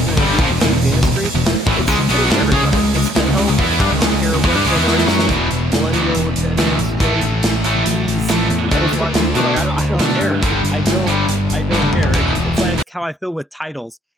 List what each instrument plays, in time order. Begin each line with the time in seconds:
0.06 picked electric bass E1, overdriven electric guitar E2 B2
0.16 picked electric bass G1, overdriven electric guitar G2 D3 G3, kick, open hi-hat
0.39 picked electric bass A#1, overdriven electric guitar A#2 F3, kick
0.49 picked electric bass E1, overdriven electric guitar E2 B2
0.59 picked electric bass E1, overdriven electric guitar E2 B2, snare, open hi-hat
0.71 picked electric bass E1, overdriven electric guitar E2 B2
0.81 open hi-hat
0.92 picked electric bass E1, overdriven electric guitar E2 B2
1.03 picked electric bass E1, overdriven electric guitar E2 B2, kick, open hi-hat
1.14 muted overdriven electric guitar stroke, muted picked electric bass stroke, muted distorted electric guitar stroke
1.24 muted overdriven electric guitar stroke, muted picked electric bass stroke, muted distorted electric guitar stroke, open hi-hat
1.34 picked electric bass E1, overdriven electric guitar E2 B2
1.45 snare, open hi-hat
1.66 picked electric bass A1, overdriven electric guitar A2 E3, kick, open hi-hat
1.77 picked electric bass E1, overdriven electric guitar E2 B2
1.88 picked electric bass C#2, overdriven electric guitar C#3 G#3, kick, open hi-hat
1.98 picked electric bass C#2, overdriven electric guitar C#3 G#3
2.09 picked electric bass B1, overdriven electric guitar B2 F#3 B3, open hi-hat
2.30 picked electric bass G2, overdriven electric guitar G3 D4, snare, open hi-hat
2.41 picked electric bass C#2, overdriven electric guitar C#3 G#3
2.51 picked electric bass C#3, overdriven electric guitar C#4 G#4, kick, open hi-hat
2.63 picked electric bass C#2, overdriven electric guitar C#3 G#3
2.73 picked electric bass C#2, overdriven electric guitar C#3 G#3, kick, open hi-hat
2.94 picked electric bass C#2, overdriven electric guitar C#3 G#3, open hi-hat
3.06 muted overdriven electric guitar stroke, muted picked electric bass stroke, muted distorted electric guitar stroke
3.15 picked electric bass C#2, overdriven electric guitar C#3 G#3, snare, open hi-hat
3.26 picked electric bass C#2, overdriven electric guitar C#3 G#3
3.37 picked electric bass C#2, overdriven electric guitar C#3 G#3, open hi-hat
3.48 picked electric bass C#2, overdriven electric guitar C#3 G#3
3.58 picked electric bass E2, overdriven electric guitar E3 B3 E4, kick, open hi-hat
3.80 picked electric bass G2, overdriven electric guitar G3 D4, kick, open hi-hat
3.90 picked electric bass C#2, overdriven electric guitar C#3 G#3
4.00 picked electric bass C#2, overdriven electric guitar C#3 G#3, snare, open hi-hat
4.11 picked electric bass C#2, overdriven electric guitar C#3 G#3
4.23 open hi-hat
4.33 picked electric bass C#2, overdriven electric guitar C#3 G#3
4.43 picked electric bass E2, overdriven electric guitar E3 B3, kick, open hi-hat
4.54 picked electric bass G2, overdriven electric guitar G3 D4
4.65 picked electric bass C#2, overdriven electric guitar C#3 G#3, open hi-hat
4.75 picked electric bass E2, overdriven electric guitar E3 B3 E4
4.87 snare
4.98 snare
5.07 picked electric bass F#2, overdriven electric guitar F#3 C#4 F#4, snare
5.19 snare
5.29 picked electric bass E1, overdriven electric guitar E2 B2 E3, kick, closed hi-hat
5.51 picked electric bass E1, closed hi-hat
5.72 picked electric bass E1, snare, closed hi-hat
5.94 picked electric bass D2, overdriven electric guitar E2 B2 E3, closed hi-hat
6.15 picked electric bass E1, closed hi-hat
6.36 picked electric bass E1, closed hi-hat
6.57 picked electric bass D2, overdriven electric guitar E2 B2 E3, snare, closed hi-hat
6.79 picked electric bass A1, closed hi-hat
7.00 picked electric bass A1, overdriven electric guitar A2 E3 A3, kick, closed hi-hat
7.21 picked electric bass A1, closed hi-hat
7.43 picked electric bass A1, snare, closed hi-hat
7.64 picked electric bass A1, overdriven electric guitar A2 E3 A3, closed hi-hat
7.86 picked electric bass A1, closed hi-hat
8.07 picked electric bass A1, closed hi-hat
8.29 picked electric bass A1, overdriven electric guitar A2 E3 A3, snare, closed hi-hat
8.50 picked electric bass E2, closed hi-hat
8.71 picked electric bass D2, overdriven electric guitar D3 A3 D4, kick, closed hi-hat
8.92 picked electric bass D2, closed hi-hat
9.14 picked electric bass D2, snare, closed hi-hat
9.35 picked electric bass B2, overdriven electric guitar D3 A3 D4, closed hi-hat
9.56 picked electric bass D2, closed hi-hat
9.78 picked electric bass D2, closed hi-hat
9.99 picked electric bass B2, overdriven electric guitar D3 A3 D4, snare, closed hi-hat
10.21 picked electric bass G2, closed hi-hat
10.42 picked electric bass G1, overdriven electric guitar G2 D3 G3, kick, closed hi-hat
10.64 picked electric bass G1, closed hi-hat
10.85 picked electric bass G1, snare, closed hi-hat
11.06 picked electric bass G1, overdriven electric guitar G2 D3 G3, closed hi-hat
11.27 picked electric bass G1, closed hi-hat
11.50 picked electric bass G1, closed hi-hat
11.72 picked electric bass G1, overdriven electric guitar G2 D3 G3, snare
11.82 high tom
11.93 picked electric bass G1, mid tom
12.03 floor tom
12.14 picked electric bass E1, overdriven electric guitar E2 B2 E3, kick, closed hi-hat
12.35 picked electric bass E1, closed hi-hat
12.57 picked electric bass E1, snare, closed hi-hat
12.78 picked electric bass D2, overdriven electric guitar E2 B2 E3, closed hi-hat